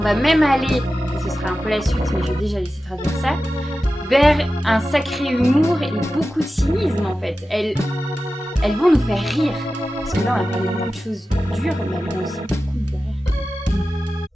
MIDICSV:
0, 0, Header, 1, 4, 480
1, 0, Start_track
1, 0, Tempo, 787402
1, 1136, Time_signature, 12, 3, 24, 8
1, 8700, End_track
2, 0, Start_track
2, 0, Title_t, "Tonewheel organ"
2, 0, Program_c, 0, 16
2, 0, Note_on_c, 0, 53, 53
2, 0, Note_on_c, 0, 63, 52
2, 0, Note_on_c, 0, 68, 83
2, 521, Note_off_c, 0, 68, 0
2, 547, Note_on_c, 0, 64, 77
2, 774, Note_off_c, 0, 64, 0
2, 776, Note_on_c, 0, 61, 69
2, 1105, Note_off_c, 0, 53, 0
2, 1105, Note_off_c, 0, 63, 0
2, 1125, Note_off_c, 0, 61, 0
2, 1142, Note_on_c, 0, 51, 59
2, 1145, Note_on_c, 0, 53, 77
2, 1150, Note_on_c, 0, 59, 61
2, 1160, Note_on_c, 0, 61, 84
2, 1374, Note_off_c, 0, 53, 0
2, 1381, Note_off_c, 0, 61, 0
2, 1459, Note_off_c, 0, 51, 0
2, 1463, Note_off_c, 0, 59, 0
2, 1817, Note_on_c, 0, 69, 55
2, 1848, Note_off_c, 0, 69, 0
2, 1852, Note_on_c, 0, 61, 73
2, 1857, Note_on_c, 0, 70, 94
2, 2077, Note_off_c, 0, 61, 0
2, 2089, Note_off_c, 0, 70, 0
2, 2092, Note_on_c, 0, 61, 77
2, 2103, Note_on_c, 0, 70, 78
2, 2317, Note_off_c, 0, 61, 0
2, 2332, Note_off_c, 0, 70, 0
2, 2345, Note_on_c, 0, 65, 68
2, 2352, Note_on_c, 0, 68, 78
2, 2564, Note_off_c, 0, 65, 0
2, 2577, Note_off_c, 0, 68, 0
2, 2590, Note_on_c, 0, 65, 67
2, 2596, Note_on_c, 0, 68, 74
2, 2807, Note_off_c, 0, 65, 0
2, 2819, Note_off_c, 0, 68, 0
2, 2843, Note_on_c, 0, 65, 76
2, 2849, Note_on_c, 0, 61, 67
2, 3057, Note_off_c, 0, 61, 0
2, 3063, Note_off_c, 0, 65, 0
2, 3081, Note_on_c, 0, 61, 67
2, 3092, Note_on_c, 0, 65, 84
2, 3293, Note_off_c, 0, 61, 0
2, 3307, Note_off_c, 0, 65, 0
2, 3317, Note_on_c, 0, 53, 79
2, 3326, Note_on_c, 0, 61, 89
2, 3763, Note_off_c, 0, 53, 0
2, 3777, Note_off_c, 0, 61, 0
2, 4028, Note_on_c, 0, 52, 52
2, 4030, Note_on_c, 0, 56, 44
2, 4035, Note_on_c, 0, 58, 55
2, 4342, Note_off_c, 0, 52, 0
2, 4343, Note_off_c, 0, 56, 0
2, 4345, Note_off_c, 0, 58, 0
2, 4727, Note_on_c, 0, 69, 66
2, 4747, Note_on_c, 0, 66, 81
2, 4752, Note_off_c, 0, 69, 0
2, 4756, Note_on_c, 0, 70, 85
2, 4965, Note_off_c, 0, 66, 0
2, 4973, Note_off_c, 0, 70, 0
2, 4978, Note_on_c, 0, 66, 68
2, 4980, Note_on_c, 0, 70, 77
2, 5200, Note_off_c, 0, 66, 0
2, 5211, Note_off_c, 0, 70, 0
2, 5226, Note_on_c, 0, 64, 76
2, 5232, Note_on_c, 0, 68, 83
2, 5445, Note_off_c, 0, 64, 0
2, 5457, Note_off_c, 0, 68, 0
2, 5482, Note_on_c, 0, 64, 68
2, 5489, Note_on_c, 0, 68, 75
2, 5693, Note_off_c, 0, 64, 0
2, 5706, Note_off_c, 0, 68, 0
2, 5716, Note_on_c, 0, 61, 85
2, 5719, Note_on_c, 0, 64, 82
2, 5918, Note_off_c, 0, 61, 0
2, 5926, Note_on_c, 0, 61, 78
2, 5930, Note_off_c, 0, 64, 0
2, 5937, Note_on_c, 0, 64, 92
2, 6154, Note_off_c, 0, 61, 0
2, 6169, Note_off_c, 0, 64, 0
2, 6172, Note_on_c, 0, 54, 91
2, 6181, Note_on_c, 0, 58, 111
2, 6629, Note_off_c, 0, 54, 0
2, 6644, Note_off_c, 0, 58, 0
2, 6890, Note_on_c, 0, 52, 55
2, 6899, Note_on_c, 0, 56, 48
2, 6903, Note_on_c, 0, 58, 56
2, 7588, Note_off_c, 0, 52, 0
2, 7592, Note_off_c, 0, 56, 0
2, 7594, Note_off_c, 0, 58, 0
2, 8082, Note_on_c, 0, 72, 68
2, 8108, Note_off_c, 0, 72, 0
2, 8118, Note_on_c, 0, 73, 101
2, 8339, Note_off_c, 0, 73, 0
2, 8343, Note_on_c, 0, 68, 75
2, 8700, Note_off_c, 0, 68, 0
2, 8700, End_track
3, 0, Start_track
3, 0, Title_t, "Fingered electric bass"
3, 0, Program_c, 1, 33
3, 0, Note_on_c, 1, 32, 76
3, 395, Note_off_c, 1, 32, 0
3, 412, Note_on_c, 1, 35, 88
3, 1112, Note_off_c, 1, 35, 0
3, 1133, Note_on_c, 1, 37, 75
3, 1833, Note_off_c, 1, 37, 0
3, 1857, Note_on_c, 1, 39, 85
3, 2555, Note_off_c, 1, 39, 0
3, 2576, Note_on_c, 1, 41, 86
3, 3275, Note_off_c, 1, 41, 0
3, 3295, Note_on_c, 1, 44, 89
3, 3994, Note_off_c, 1, 44, 0
3, 4010, Note_on_c, 1, 42, 94
3, 4712, Note_off_c, 1, 42, 0
3, 4726, Note_on_c, 1, 49, 84
3, 5429, Note_off_c, 1, 49, 0
3, 5457, Note_on_c, 1, 46, 80
3, 6155, Note_off_c, 1, 46, 0
3, 6176, Note_on_c, 1, 44, 98
3, 6874, Note_off_c, 1, 44, 0
3, 6896, Note_on_c, 1, 42, 79
3, 7593, Note_off_c, 1, 42, 0
3, 7618, Note_on_c, 1, 37, 96
3, 8314, Note_off_c, 1, 37, 0
3, 8332, Note_on_c, 1, 40, 84
3, 8700, Note_off_c, 1, 40, 0
3, 8700, End_track
4, 0, Start_track
4, 0, Title_t, "Drums"
4, 180, Note_on_c, 9, 51, 56
4, 241, Note_off_c, 9, 51, 0
4, 418, Note_on_c, 9, 51, 81
4, 433, Note_on_c, 9, 38, 96
4, 479, Note_off_c, 9, 51, 0
4, 494, Note_off_c, 9, 38, 0
4, 657, Note_on_c, 9, 51, 56
4, 718, Note_off_c, 9, 51, 0
4, 896, Note_on_c, 9, 51, 57
4, 957, Note_off_c, 9, 51, 0
4, 1130, Note_on_c, 9, 51, 82
4, 1134, Note_on_c, 9, 36, 104
4, 1191, Note_off_c, 9, 51, 0
4, 1195, Note_off_c, 9, 36, 0
4, 1380, Note_on_c, 9, 51, 66
4, 1440, Note_off_c, 9, 51, 0
4, 1617, Note_on_c, 9, 51, 63
4, 1678, Note_off_c, 9, 51, 0
4, 1854, Note_on_c, 9, 51, 77
4, 1869, Note_on_c, 9, 38, 88
4, 1915, Note_off_c, 9, 51, 0
4, 1930, Note_off_c, 9, 38, 0
4, 2098, Note_on_c, 9, 51, 69
4, 2159, Note_off_c, 9, 51, 0
4, 2337, Note_on_c, 9, 36, 80
4, 2339, Note_on_c, 9, 51, 63
4, 2398, Note_off_c, 9, 36, 0
4, 2400, Note_off_c, 9, 51, 0
4, 2576, Note_on_c, 9, 36, 112
4, 2578, Note_on_c, 9, 51, 88
4, 2593, Note_on_c, 9, 38, 29
4, 2637, Note_off_c, 9, 36, 0
4, 2639, Note_off_c, 9, 51, 0
4, 2654, Note_off_c, 9, 38, 0
4, 2819, Note_on_c, 9, 51, 63
4, 2880, Note_off_c, 9, 51, 0
4, 3058, Note_on_c, 9, 51, 54
4, 3119, Note_off_c, 9, 51, 0
4, 3310, Note_on_c, 9, 38, 61
4, 3371, Note_off_c, 9, 38, 0
4, 3427, Note_on_c, 9, 38, 65
4, 3488, Note_off_c, 9, 38, 0
4, 3668, Note_on_c, 9, 38, 70
4, 3728, Note_off_c, 9, 38, 0
4, 3785, Note_on_c, 9, 38, 82
4, 3846, Note_off_c, 9, 38, 0
4, 3902, Note_on_c, 9, 38, 72
4, 3963, Note_off_c, 9, 38, 0
4, 4009, Note_on_c, 9, 51, 64
4, 4013, Note_on_c, 9, 36, 98
4, 4070, Note_off_c, 9, 51, 0
4, 4074, Note_off_c, 9, 36, 0
4, 4251, Note_on_c, 9, 51, 58
4, 4312, Note_off_c, 9, 51, 0
4, 4494, Note_on_c, 9, 51, 64
4, 4555, Note_off_c, 9, 51, 0
4, 4735, Note_on_c, 9, 51, 73
4, 4750, Note_on_c, 9, 38, 95
4, 4796, Note_off_c, 9, 51, 0
4, 4811, Note_off_c, 9, 38, 0
4, 4977, Note_on_c, 9, 51, 66
4, 5038, Note_off_c, 9, 51, 0
4, 5216, Note_on_c, 9, 36, 83
4, 5219, Note_on_c, 9, 51, 70
4, 5277, Note_off_c, 9, 36, 0
4, 5280, Note_off_c, 9, 51, 0
4, 5455, Note_on_c, 9, 51, 91
4, 5457, Note_on_c, 9, 36, 123
4, 5516, Note_off_c, 9, 51, 0
4, 5518, Note_off_c, 9, 36, 0
4, 5700, Note_on_c, 9, 51, 55
4, 5761, Note_off_c, 9, 51, 0
4, 5941, Note_on_c, 9, 51, 64
4, 6002, Note_off_c, 9, 51, 0
4, 6184, Note_on_c, 9, 51, 90
4, 6199, Note_on_c, 9, 38, 105
4, 6245, Note_off_c, 9, 51, 0
4, 6260, Note_off_c, 9, 38, 0
4, 6418, Note_on_c, 9, 51, 65
4, 6479, Note_off_c, 9, 51, 0
4, 6662, Note_on_c, 9, 51, 58
4, 6677, Note_on_c, 9, 38, 33
4, 6723, Note_off_c, 9, 51, 0
4, 6738, Note_off_c, 9, 38, 0
4, 6897, Note_on_c, 9, 36, 95
4, 6897, Note_on_c, 9, 51, 80
4, 6958, Note_off_c, 9, 36, 0
4, 6958, Note_off_c, 9, 51, 0
4, 7138, Note_on_c, 9, 51, 61
4, 7199, Note_off_c, 9, 51, 0
4, 7378, Note_on_c, 9, 51, 61
4, 7439, Note_off_c, 9, 51, 0
4, 7613, Note_on_c, 9, 51, 80
4, 7628, Note_on_c, 9, 38, 102
4, 7674, Note_off_c, 9, 51, 0
4, 7689, Note_off_c, 9, 38, 0
4, 7849, Note_on_c, 9, 51, 57
4, 7910, Note_off_c, 9, 51, 0
4, 8091, Note_on_c, 9, 51, 63
4, 8093, Note_on_c, 9, 36, 81
4, 8152, Note_off_c, 9, 51, 0
4, 8154, Note_off_c, 9, 36, 0
4, 8328, Note_on_c, 9, 51, 89
4, 8333, Note_on_c, 9, 36, 117
4, 8343, Note_on_c, 9, 38, 35
4, 8389, Note_off_c, 9, 51, 0
4, 8394, Note_off_c, 9, 36, 0
4, 8404, Note_off_c, 9, 38, 0
4, 8572, Note_on_c, 9, 51, 61
4, 8633, Note_off_c, 9, 51, 0
4, 8700, End_track
0, 0, End_of_file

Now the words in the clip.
va même aller et ce sera un peu la suite, mais je vais déjà laisser traduire ça, vers un sacré humour et beaucoup de cynisme en fait. Elles, elles vont nous faire rire. Parce que là, on a parlé beaucoup de choses dures, mais elles vont aussi beaucoup nous faire rire quand même. Mm.